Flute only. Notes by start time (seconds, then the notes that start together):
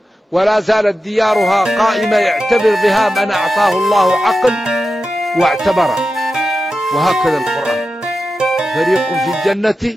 1.28 F5
1.65 D5
1.84 D#5
2.03 F5
2.40 G5
2.59 A5
3.15 G5
3.34 A5
3.72 C6
4.29 A5
4.65 D5
4.84 D#5
5.03 F5
5.40 G5
5.58 A#5
6.15 A5
6.33 G5
6.71 C6
7.27 A5
7.65 D5
8.02 F5
8.39 G5
8.58 A5
9.14 G5
9.26 A#5
9.33 A5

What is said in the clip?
ولا زالت ديارها قائمة يعتبر بها من أعطاه الله عقل واعتبر. وهكذا القرآن. فريق في الجنة